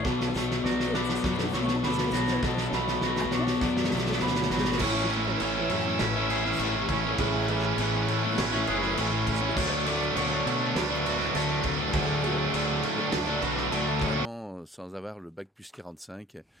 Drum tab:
CC |--------------------------------|--------------------------------|x---x---x---x---x---x---x---x---|x---x---x---x---x---x---x---x---|
SD |o-o-o-o-o-o-o-o-o-o-o-o-o-o-o-o-|o-o-o-o-o-o-o-o-o-oooooooooooooo|----------------o-----o---------|----------------o-----o---------|
BD |o---------------o---------------|o---------------o---------------|o---------------------------o---|o---------------------------o---|

CC |x---x---x---x---x---x---x---x---|x---x---x---x---x---x---x---x---|
SD |----------------o-----o---------|----------------o-----o---------|
BD |o---------------------------o---|o---------------------------o---|